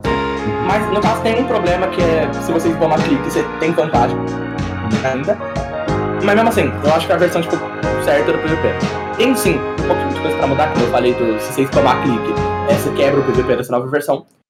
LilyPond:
<<
  \new Staff \with { instrumentName = "Saxophone section" } { \time 6/8 \key aes \mixolydian \tempo 4. = 62 << { bes'8 aes'4 f'8 f'4 | f'8 aes'4 bes'4 r8 | r2. | r2. |
c''8 bes'4 aes'8 aes'4 | aes'8 bes'4 c''4 r8 | bes'8 aes'4 ges'4. | } \\ { f'8 f'4 <a c'>8 <a c'>4 | <aes des'>8 <des' f'>4 <d' f'>4. | r2. | r2. |
<ees' ges'>8 <ees' ges'>4. <c' ees'>4 | <des' ees'>8 <des' ees'>4 <ees' ges'>4. | <des' f'>8 <des' f'>4 <c' ees'>4. | } >> }
  \new Staff \with { instrumentName = "Upright piano" } { \time 6/8 \key aes \mixolydian << { r2. | r2. | r2 r16 des''16 f''16 ees''16~ | ees''16 r2 r8. |
r2. | r2. | r2. | } \\ { <des' f' aes' bes'>4. <ees' f' a' c''>4. | <des' f' aes' bes'>4. <ces' d' aes' a' bes'>4. | <des' ees' ges' bes'>2. | <c' ees' ges' aes'>2. |
<bes c' ees' ges' aes'>2. | <des' ees' ges' bes'>4. <c' ees' ges' aes'>4. | <aes des' f' ges' aes'>4. <c' ees' ges' aes'>4. | } >> }
  \new Staff \with { instrumentName = "Upright piano" } { \clef bass \time 6/8 \key aes \mixolydian des4. r4. | bes,4. bes,4. | bes,4. r4. | aes,4. r4. |
aes,4. r4. | r4. aes,4. | aes,4. aes,4. | }
  \new Staff \with { instrumentName = "Tonewheel organ" } { \time 6/8 \key aes \mixolydian << { r2. | r2. | r2 r16 <bes' ees''>16 <aes' des''>16 <f' bes'>16~ | <f' bes'>16 r2 r8. |
r2. | r2. | r2. | } \\ { <aes des' f' bes'>4. <f c' ees' a'>4. | <f bes des' ges' aes'>4. <d ces' aes' bes'>4. | <ees bes des' f' ges'>2. | <ees aes c' ges'>2.~ |
<ees aes c' ges'>2. | <ees bes des' ges'>4. <ees aes c' f' ges'>4. | <f aes des' aes'>4. <ges ces' c' ees' aes'>4. | } >> }
  \new Staff \with { instrumentName = "Fingered electric bass" } { \clef bass \time 6/8 \key aes \mixolydian des,4 bes,,8 f,,4 r8 | bes,,4 aes,,8 bes,,4 r8 | bes,,4 ges,,2 | aes,,4 ges,,2 |
aes,,4 f,,2 | ges,,4 f,,8 aes,,4 r8 | aes,,4 ges,,8 aes,,4 r8 | }
  \new DrumStaff \with { instrumentName = "Drums" } \drummode { \time 6/8 <cymc bd>8 hh8 <hh bd>8 <hh sn>8 hh8 <hh bd>8 | <hh bd>8 hh8 hh8 <hh sn>8 <hh sn>8 hh8 | <hh bd>8 hh8 <hh bd sn>8 <hh sn>8 hh8 <hh bd>8 | <hh bd>8 hh8 hh8 <hh sn>8 <hh sn>8 hh8 |
<hh bd>8 hh8 <hh bd>8 <hh sn>8 hh8 <hh bd>8 | <hh bd>8 hh8 hh8 <hh sn>8 hh8 hh8 | <hh bd>8 hh8 <hh bd sn>8 <hh sn>8 hh8 <hh bd>8 | }
>>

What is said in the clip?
assim. Uhum. Mas no caso tem um problema que é se você spamar clique, você tem vantagem Uhum. ainda. Mas mesmo assim, eu acho que é a versão tipo, certa do PVP. Tem sim, um pouquinho de coisa pra mudar, que nem eu falei do se você spamar clique, é, você quebra o PVP dessa nova versão.